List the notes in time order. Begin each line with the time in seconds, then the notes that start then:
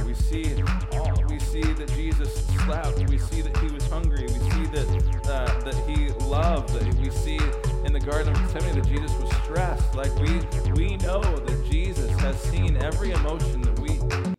Already playing: F#1 F#4 A4 C#5 G#5
0.20 kick, closed hi-hat
0.33 F#2, closed hi-hat
0.44 F#1 F#2, open hi-hat
0.57 F#2
0.68 F#3, kick, clap, closed hi-hat
0.81 F#2, closed hi-hat
0.92 F#1 B2, open hi-hat
1.05 F#2, closed hi-hat
1.16 F#2, kick, closed hi-hat
1.29 E2, closed hi-hat
1.40 F#1 F#2, open hi-hat
1.53 closed hi-hat
1.64 E2, kick, clap, closed hi-hat
1.77 closed hi-hat
1.88 F#1 B2, open hi-hat
2.12 kick, clap, closed hi-hat
2.25 F#2, closed hi-hat
2.36 F#1 F#2, open hi-hat
2.49 F#2
2.60 F#3, kick, clap, closed hi-hat
2.73 F#2, closed hi-hat
2.84 F#1 B2, open hi-hat
2.97 F#2, closed hi-hat
3.08 F#2, kick, closed hi-hat
3.21 E2, closed hi-hat
3.32 F#1 F#2, open hi-hat
3.45 closed hi-hat
3.56 E2, kick, clap, closed hi-hat
3.69 closed hi-hat
3.80 F#1 B2, open hi-hat
4.04 kick, closed hi-hat
4.17 F#2, closed hi-hat
4.28 F#1 F#2, open hi-hat
4.41 F#2
4.52 F#3, kick, clap, closed hi-hat
4.65 F#2, closed hi-hat
4.76 F#1 B2, open hi-hat
4.89 F#2, closed hi-hat
5.00 kick, closed hi-hat
5.13 E2, closed hi-hat
5.24 F#1 F#2, open hi-hat
5.37 closed hi-hat
5.48 E2, kick, clap, closed hi-hat
5.61 closed hi-hat
5.72 F#1 B2, open hi-hat
5.96 kick, clap, closed hi-hat
6.09 F#2, closed hi-hat
6.20 F#1 F#2, open hi-hat
6.33 F#2
6.44 F#3, kick, clap, closed hi-hat
6.57 F#2, closed hi-hat
6.68 F#1 B2, open hi-hat
6.81 F#2, snare, closed hi-hat
6.92 F#2, kick, closed hi-hat, mid tom
7.05 E2, closed hi-hat
7.16 F#1 F#2, open hi-hat
7.29 closed hi-hat
7.40 E2, kick, clap, closed hi-hat
7.53 closed hi-hat
7.64 F#1 B2, cross-stick, open hi-hat, mid tom
7.88 kick, closed hi-hat
8.01 F#2, closed hi-hat
8.12 F#1 F#2, open hi-hat
8.25 F#2
8.36 F#3, kick, clap, closed hi-hat
8.49 F#2, closed hi-hat
8.60 F#1 B2, open hi-hat
8.73 F#2, closed hi-hat
8.84 F#2, kick, closed hi-hat, mid tom
8.97 E2, cross-stick, closed hi-hat
9.08 F#1 F#2, open hi-hat
9.21 closed hi-hat
9.32 E2, kick, clap, closed hi-hat
9.45 closed hi-hat
9.56 F#1 B2, open hi-hat, mid tom
9.80 kick, clap, closed hi-hat
9.93 F#2, closed hi-hat
10.04 F#1 F#2, open hi-hat
10.17 F#2
10.28 F#3, kick, clap, closed hi-hat
10.41 F#2, closed hi-hat
10.52 F#1 B2, open hi-hat
10.65 F#2, closed hi-hat
10.76 kick, closed hi-hat, mid tom
10.89 E2, closed hi-hat
11.00 F#1 F#2, open hi-hat
11.13 closed hi-hat
11.24 E2, kick, clap, closed hi-hat
11.37 closed hi-hat
11.48 F#1 B2, cross-stick, open hi-hat, mid tom
11.72 kick, closed hi-hat
11.85 F#2, closed hi-hat
11.96 F#1 F#2, open hi-hat
12.09 F#2
12.20 F#3, kick, clap, closed hi-hat
12.33 F#2, closed hi-hat
12.44 F#1 B2, open hi-hat
12.57 F#2, closed hi-hat
12.68 kick, closed hi-hat, mid tom
12.81 E2, cross-stick, closed hi-hat
12.92 F#1 F#2, open hi-hat
13.05 snare, closed hi-hat
13.16 E2, kick, clap, closed hi-hat
13.29 closed hi-hat
13.40 F#1 B2, open hi-hat, mid tom
13.53 closed hi-hat
13.64 kick, clap, closed hi-hat
13.77 F#2, snare, closed hi-hat
13.88 F#1 F#2, open hi-hat
14.01 B2, closed hi-hat
14.12 F#2, clap, closed hi-hat
14.25 F#3, snare, closed hi-hat